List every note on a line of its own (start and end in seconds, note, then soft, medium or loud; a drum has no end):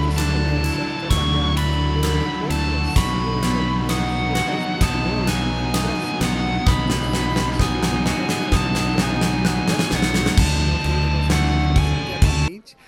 0.00 0.69 D2 medium
0.00 1.57 D3 medium
0.00 0.09 D3 medium
0.00 0.11 F#3 medium
0.00 1.10 A3 medium
0.00 2.93 E4 medium
0.00 2.93 F#4 medium
0.00 2.92 D5 medium
0.00 0.21 B5 medium
0.00 0.18 E6 medium
0.10 0.17 D3 medium
0.10 0.18 F#3 medium
0.16 0.25 D3 medium
0.16 0.26 F#3 medium
0.16 1.56 D4 medium
0.16 1.13 A5 medium
0.16 1.12 D6 medium
0.16 snare medium
0.16 ride medium
0.26 0.32 D3 soft
0.26 0.34 F#3 medium
0.32 0.40 D3 medium
0.32 0.42 F#3 medium
0.41 0.47 D3 medium
0.41 0.49 F#3 medium
0.48 0.56 D3 medium
0.48 0.57 F#3 medium
0.56 0.64 D3 soft
0.56 0.65 F#3 medium
0.64 0.72 D3 medium
0.64 0.72 F#3 medium
0.64 2.97 E4 medium
0.64 ride medium
0.72 0.79 D3 medium
0.72 0.80 F#3 medium
0.79 0.87 D3 medium
0.79 0.88 F#3 medium
0.88 0.95 D3 soft
0.88 0.96 F#3 medium
0.95 1.03 D3 medium
0.95 1.03 F#3 medium
1.03 1.10 D3 soft
1.03 1.11 F#3 medium
1.10 2.18 D2 medium
1.10 1.17 D3 medium
1.10 1.19 F#3 medium
1.10 2.49 A3 medium
1.10 1.54 C#6 loud
1.10 2.02 E6 medium
1.10 kick medium
1.10 snare medium
1.10 ride medium
1.17 1.25 D3 soft
1.17 1.27 F#3 medium
1.27 1.34 D3 medium
1.27 1.34 F#3 medium
1.34 1.41 D3 medium
1.34 1.42 F#3 medium
1.42 1.49 D3 medium
1.42 1.50 F#3 medium
1.49 1.57 D3 soft
1.49 1.57 F#3 medium
1.57 1.65 D3 medium
1.57 1.64 F#3 medium
1.57 2.97 D4 medium
1.57 2.46 B5 loud
1.57 ride medium
1.65 1.73 D3 soft
1.65 1.72 F#3 medium
1.72 1.80 D3 medium
1.72 1.80 F#3 medium
1.80 1.88 D3 medium
1.80 1.88 F#3 medium
1.89 1.95 D3 medium
1.89 1.96 F#3 medium
1.95 2.03 D3 medium
1.95 2.04 F#3 medium
2.03 2.10 D3 medium
2.03 5.54 F#3 medium
2.03 2.12 F#3 medium
2.03 2.97 E6 medium
2.03 snare medium
2.03 ride medium
2.11 2.18 D3 medium
2.11 2.19 F#3 medium
2.18 2.26 D3 medium
2.18 2.27 F#3 medium
2.27 2.35 D3 soft
2.27 2.34 F#3 medium
2.35 2.42 D3 medium
2.35 2.42 F#3 medium
2.42 2.49 D3 soft
2.42 2.49 F#3 medium
2.49 2.86 D2 medium
2.49 2.57 D3 medium
2.49 2.57 F#3 medium
2.49 2.97 A3 medium
2.49 2.99 A5 medium
2.49 ride medium
2.57 2.65 D3 soft
2.57 2.66 F#3 medium
2.65 2.73 D3 medium
2.65 2.72 F#3 medium
2.72 2.81 D3 soft
2.72 2.80 F#3 medium
2.81 2.89 D3 medium
2.81 2.88 F#3 medium
2.89 2.96 D3 soft
2.89 2.96 F#3 medium
2.96 4.39 B1 loud
2.96 5.28 B2 medium
2.96 3.04 B2 medium
2.96 3.05 F#3 medium
2.96 10.33 B3 medium
2.96 10.33 F#4 medium
2.96 10.33 D#5 medium
2.96 3.93 B5 loud
2.96 3.89 C#6 medium
2.96 kick loud
2.96 snare medium
2.96 ride medium
3.05 3.12 B2 medium
3.05 3.13 F#3 soft
3.12 3.19 B2 medium
3.12 3.20 F#3 medium
3.19 3.27 B2 medium
3.19 3.27 F#3 medium
3.28 3.35 B2 medium
3.28 3.35 F#3 medium
3.35 3.43 B2 medium
3.35 3.44 F#3 medium
3.43 3.51 B2 medium
3.43 3.51 F#3 medium
3.43 4.80 B3 medium
3.43 snare medium
3.43 ride medium
3.51 3.58 B2 medium
3.51 3.59 F#3 medium
3.58 3.66 B2 medium
3.58 3.67 F#3 medium
3.66 3.73 B2 medium
3.66 3.74 F#3 medium
3.73 3.80 B2 medium
3.73 3.82 F#3 medium
3.80 3.88 B2 medium
3.80 3.90 F#3 medium
3.89 3.97 B2 medium
3.89 3.97 F#3 medium
3.89 5.27 D#4 medium
3.89 4.83 F#5 medium
3.89 4.81 D#6 medium
3.89 snare medium
3.89 ride medium
3.97 4.03 B2 medium
3.97 4.05 F#3 medium
4.04 4.12 B2 medium
4.04 4.13 F#3 medium
4.12 4.19 B2 medium
4.12 4.21 F#3 medium
4.20 4.27 B2 medium
4.20 4.29 F#3 medium
4.28 4.35 B2 medium
4.28 4.34 F#3 medium
4.35 4.42 B2 medium
4.35 4.42 F#3 medium
4.35 7.85 F#4 medium
4.35 snare medium
4.35 ride medium
4.43 4.50 B2 medium
4.43 4.51 F#3 medium
4.51 4.58 B2 medium
4.51 4.59 F#3 medium
4.58 4.66 B2 medium
4.58 4.67 F#3 medium
4.66 4.73 B2 medium
4.66 4.74 F#3 medium
4.74 4.81 B2 medium
4.74 4.81 F#3 medium
4.81 5.89 B1 loud
4.81 4.88 B2 medium
4.81 4.90 F#3 medium
4.81 6.20 B3 medium
4.81 5.29 A5 medium
4.81 5.29 D#6 medium
4.81 kick medium
4.81 snare medium
4.81 ride loud
4.88 4.96 B2 medium
4.88 4.97 F#3 medium
4.97 5.04 B2 medium
4.97 5.05 F#3 medium
5.05 5.11 B2 medium
5.05 5.13 F#3 medium
5.12 5.19 B2 medium
5.12 5.20 F#3 medium
5.19 5.26 B2 medium
5.19 5.27 F#3 medium
5.26 5.34 B2 medium
5.26 5.35 F#3 medium
5.26 7.59 D#4 medium
5.26 6.18 G#5 loud
5.26 5.75 F#6 medium
5.26 snare medium
5.26 ride medium
5.34 5.42 B2 medium
5.34 5.44 F#3 medium
5.44 5.49 B2 medium
5.44 5.51 F#3 medium
5.50 5.57 B2 medium
5.50 5.59 F#3 medium
5.58 5.65 B2 medium
5.58 5.67 F#3 medium
5.67 5.74 B2 medium
5.67 5.74 F#3 medium
5.74 5.81 B2 medium
5.74 5.82 F#3 medium
5.74 8.06 F#3 medium
5.74 6.65 D#6 medium
5.74 snare medium
5.74 ride loud
5.82 5.88 B2 medium
5.82 5.90 F#3 medium
5.89 5.96 B2 medium
5.89 5.98 F#3 medium
5.97 6.04 B2 medium
5.97 6.05 F#3 medium
6.04 6.11 B2 medium
6.04 6.13 F#3 medium
6.12 6.18 B2 medium
6.12 6.20 F#3 medium
6.19 6.57 B1 medium
6.19 6.26 B2 medium
6.19 6.28 F#3 medium
6.19 7.13 B3 medium
6.19 snare medium
6.19 ride medium
6.24 6.35 B2 medium
6.24 6.70 F#5 medium
6.28 6.36 F#3 medium
6.35 6.43 B2 medium
6.35 6.44 F#3 medium
6.43 6.51 B2 medium
6.43 6.52 F#3 medium
6.51 6.58 B2 medium
6.51 6.58 F#3 medium
6.59 6.67 B2 medium
6.59 6.67 F#3 medium
6.66 8.10 B1 loud
6.66 6.75 B2 medium
6.66 8.99 B2 medium
6.66 6.75 F#3 medium
6.66 7.63 B5 loud
6.66 7.59 D#6 loud
6.66 kick loud
6.66 snare medium
6.75 6.82 B2 soft
6.75 6.83 F#3 medium
6.83 6.90 B2 medium
6.83 6.92 F#3 medium
6.90 6.97 B2 medium
6.90 6.99 F#3 medium
6.90 snare loud
6.98 7.05 B2 medium
6.98 7.06 F#3 medium
7.06 7.13 B2 soft
7.06 7.14 F#3 medium
7.13 7.20 B2 medium
7.13 7.22 F#3 medium
7.13 8.52 B3 medium
7.13 snare medium
7.21 7.28 B2 medium
7.21 7.29 F#3 medium
7.28 7.36 B2 medium
7.28 7.37 F#3 medium
7.36 7.44 B2 soft
7.36 7.45 F#3 medium
7.36 snare loud
7.45 7.51 B2 medium
7.45 7.52 F#3 medium
7.52 7.59 B2 medium
7.52 7.60 F#3 medium
7.59 7.67 B2 medium
7.59 7.68 F#3 medium
7.59 8.98 D#4 medium
7.59 8.55 G#5 medium
7.59 8.51 D#6 medium
7.59 kick medium
7.59 snare medium
7.68 7.75 B2 medium
7.68 7.76 F#3 medium
7.76 7.83 B2 medium
7.76 7.83 F#3 medium
7.83 7.91 B2 medium
7.83 7.91 F#3 medium
7.83 snare loud
7.91 7.97 B2 medium
7.91 7.99 F#3 medium
7.97 8.05 B2 medium
7.97 8.05 F#3 medium
8.06 8.13 B2 medium
8.06 8.13 F#3 medium
8.06 10.38 F#4 medium
8.06 snare loud
8.14 8.21 B2 medium
8.14 8.22 F#3 medium
8.21 8.28 B2 medium
8.21 8.29 F#3 medium
8.28 8.36 B2 medium
8.28 8.37 F#3 medium
8.28 snare loud
8.37 8.43 B2 medium
8.37 8.45 F#3 medium
8.44 8.51 B2 medium
8.44 8.52 F#3 medium
8.51 9.59 B1 loud
8.51 8.59 B2 medium
8.51 8.60 F#3 medium
8.51 9.92 B3 medium
8.51 9.45 D#6 medium
8.51 kick medium
8.51 snare loud
8.56 8.67 B2 medium
8.56 9.02 A5 loud
8.60 8.67 F#3 medium
8.67 8.74 B2 medium
8.67 8.75 F#3 medium
8.75 8.82 B2 medium
8.75 8.83 F#3 medium
8.75 snare loud
8.83 8.91 B2 medium
8.83 8.90 F#3 medium
8.90 8.98 B2 medium
8.90 8.98 F#3 medium
8.98 9.05 B2 medium
8.98 9.06 F#3 medium
8.98 10.37 D#4 medium
8.98 snare loud
9.03 9.13 B2 medium
9.03 9.14 F#3 medium
9.03 9.95 G#5 medium
9.13 9.20 B2 medium
9.13 9.21 F#3 medium
9.20 9.28 B2 medium
9.20 9.29 F#3 medium
9.20 snare loud
9.30 9.36 B2 medium
9.30 9.37 F#3 medium
9.37 9.44 B2 medium
9.37 9.45 F#3 medium
9.45 9.52 B2 medium
9.45 9.53 F#3 medium
9.45 10.38 F#3 medium
9.45 10.37 F#6 medium
9.45 snare loud
9.52 9.60 B2 medium
9.52 9.59 F#3 medium
9.60 9.68 B2 medium
9.60 9.67 F#3 medium
9.68 9.74 B2 medium
9.68 9.75 F#3 medium
9.68 snare loud
9.75 9.83 B2 medium
9.75 9.83 F#3 medium
9.79 9.91 F#3 medium
9.79 snare loud
9.84 9.90 B2 soft
9.91 10.27 B1 loud
9.91 9.98 B2 medium
9.91 9.99 F#3 medium
9.91 10.38 B3 medium
9.91 snare loud
9.96 10.06 B2 medium
9.96 10.07 F#3 medium
9.96 10.36 F#5 medium
10.02 10.14 B2 medium
10.02 snare loud
10.07 10.14 F#3 medium
10.14 10.21 B2 soft
10.14 10.22 F#3 medium
10.14 snare loud
10.22 10.29 B2 medium
10.22 10.29 F#3 medium
10.26 10.38 F#3 medium
10.26 snare loud
10.30 10.38 B2 soft
10.37 10.73 D2 loud
10.37 12.48 D3 medium
10.37 10.84 D3 medium
10.37 12.20 C#4 medium
10.37 12.48 F#4 medium
10.37 11.27 A5 loud
10.37 kick loud
10.37 crash loud
10.37 crash medium
10.84 11.91 D2 medium
10.84 11.77 D3 medium
10.84 crash medium
11.30 12.22 A3 medium
11.30 11.78 F#5 loud
11.30 snare loud
11.30 crash medium
11.76 12.48 D3 medium
11.76 12.24 G#5 loud
11.76 kick medium
11.76 crash medium
12.22 12.48 D2 loud
12.22 12.48 A3 medium
12.22 12.48 A5 loud
12.22 kick loud
12.22 crash medium